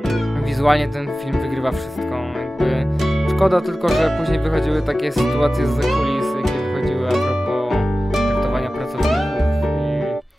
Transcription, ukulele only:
X:1
M:4/4
L:1/8
Q:"Swing" 1/4=94
K:A
V:1 name="Ukulele"
[CEA] [CEA] [CEA] [CEA] [CEA] [CEA] [CEGA] [CEA] | [K:D] [EFAc] [EFc] [EFAc] [EFc] [EFAc] [EFc] [EFAc] [EFc] | [DFAB] [DFA] [DFAB] [DFA] [DFAB] [DFA] [DFAB] [DFA] | [DGA_B] [DGA] [DGAB] [DGA] [DGAB] [DGA] [DGAB] [DGA] |]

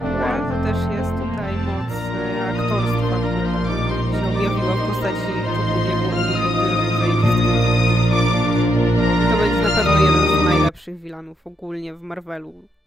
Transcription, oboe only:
X:1
M:4/4
L:1/8
Q:1/4=135
K:Bb
V:1 name="Oboe"
d2 c4 A2 | B3 e d c B c | d c B d c2 B2 | c3 f e3 d |
e3 z d2 z2 | B3 f e3 d |]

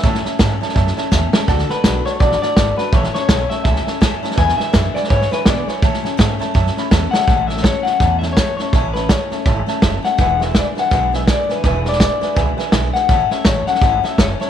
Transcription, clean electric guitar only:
X:1
M:4/4
L:1/8
Q:"Swing" 1/4=165
K:A
V:1 name="Clean electric guitar"
e3 z4 z | A B2 c d d2 B | c c2 e e3 z | g e2 d c B d c- |
c3 z4 f- | f e c f2 e c c- | c B c2 z3 f | f e d f2 e d B- |
B d d2 z3 f- | f e c f2 e c c |]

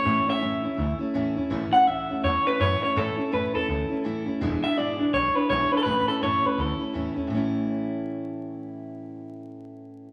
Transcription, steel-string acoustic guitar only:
X:1
M:4/4
L:1/8
Q:"Swing" 1/4=166
K:A
V:1 name="Steel-string acoustic guitar"
[A,,E,A,CE] [A,CE] [A,,E,A,CE] [A,CE] [E,A,CE] [A,CE] [A,,E,A,CE] [A,CE] | [A,,E,A,CE] [A,CE] [A,,E,A,CE] [A,CE] [E,A,CE] [A,CE] [A,,E,A,CE] [A,CE] | [A,,E,A,CE] [A,CE] [A,,E,A,CE] [A,CE] [E,A,CE] [A,CE] [A,,E,A,CE] [A,CE] | [E,,B,,E,G,DE] [E,G,DE] [E,,B,,E,G,DE] [E,G,DE] [E,G,DE] [E,G,DE] [E,,B,,E,G,DE] [E,G,DE] |
[A,,E,A,CE] [A,CE] [A,,E,A,CE] [A,CE] [E,A,CE] [A,CE] [A,,E,A,CE] [A,CE] | [A,,E,A,CE]8- | [A,,E,A,CE]8 |]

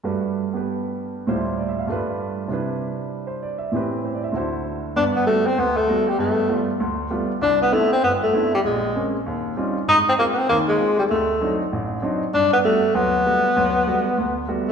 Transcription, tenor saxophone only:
X:1
M:4/4
L:1/16
Q:"Swing" 1/4=195
K:G
V:1 name="Tenor saxophone"
z16 | z16 | z16 | z16 |
D2 B,2 A,2 C2 B,2 A,4 G,2 | A,6 z8 z2 | D2 B,2 A,2 C2 B,2 A,4 G,2 | _A,6 z8 z2 |
_E2 C2 _B,3/2 =B,/2 C2 _B,2 _A,4 G,2 | A,6 z8 z2 | D2 B,2 A,4 B,8- | B,12 z2 A,2 |]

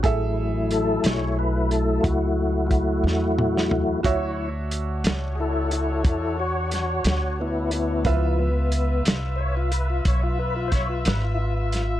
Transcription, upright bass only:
X:1
M:12/8
L:1/8
Q:3/8=60
K:F#m
V:1 name="Upright bass" clef=bass
A,,,3 B,,,3 C,,3 E,,3 | D,,3 C,,3 E,,3 D,,3 | C,,3 ^B,,,3 =B,,,3 G,,,3 |]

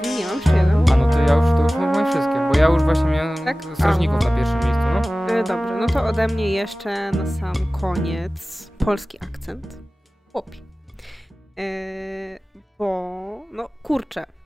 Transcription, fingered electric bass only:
X:1
M:4/4
L:1/16
Q:"Swing 16ths" 1/4=72
K:Ebm
V:1 name="Fingered electric bass" clef=bass
z2 E,,2 D,,2 E,,2 z4 D,,3 z | z2 E,,2 B,,,2 D,,2 z4 E,,3 z | z2 E,,2 D,,2 E,,2 z4 D,,3 z | z2 E,,2 B,,,2 C,,2 z4 B,,,2 D,,2 |]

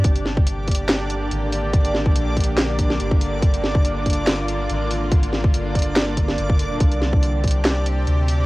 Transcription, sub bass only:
X:1
M:4/4
L:1/8
Q:"Swing 16ths" 1/4=142
K:Gphr
V:1 name="Sub bass" clef=bass
G,,,6 A,,,2- | A,,,2 B,,,4 G,,,2 | G,,,6 A,,,2- | A,,,2 G,,,4 G,,,2 |
C,,6 D,,2 |]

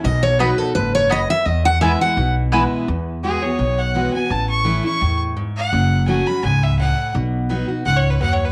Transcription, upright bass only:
X:1
M:4/4
L:1/8
Q:"Swing" 1/4=169
K:E
V:1 name="Upright bass" clef=bass
B,,,4 F,,,4 | E,,4 B,,,4 | E,,4 B,,,4 | A,,,4 E,,4 |
F,,,4 C,,4 | B,,,4 C,,2 D,,2 |]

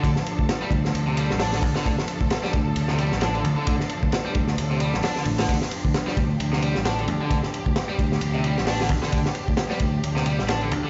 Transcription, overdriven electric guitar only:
X:1
M:4/4
L:1/16
Q:"Swing 16ths" 1/4=132
K:Dm
V:1 name="Overdriven electric guitar" clef=bass
D, z4 G, z3 C, G, z D D, z D, | D, z4 G, z3 C, G, z D D, z D, | D, z4 G, z3 C, G, z D D, z D, | D, z4 G, z3 C, G, z D D, z D, |
D, z4 G, z3 C, G, z D D, z D, | D, z4 G, z3 C, G, z D D, z D, |]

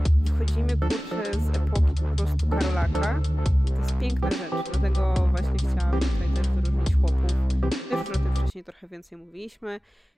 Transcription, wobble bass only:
X:1
M:4/4
L:1/8
Q:"Swing 16ths" 1/4=141
K:Cmix
V:1 name="Wobble bass" clef=bass
D,,4 z2 D,,2 | D,,3 D,,4- D,, | C,,4 z2 C,,2 | C,,3 C,,2 C,,3 |
C,,4 z2 C,,2 |]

